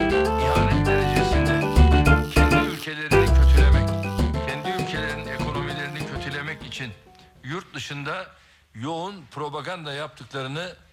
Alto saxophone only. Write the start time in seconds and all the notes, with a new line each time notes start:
0.11 G4
0.27 A4
0.87 G4
1.03 F#4
1.33 E4
1.48 E4
1.62 D4
1.78 F#4
1.93 F#4
2.07 F4
2.37 F4
2.53 F4
3.13 G4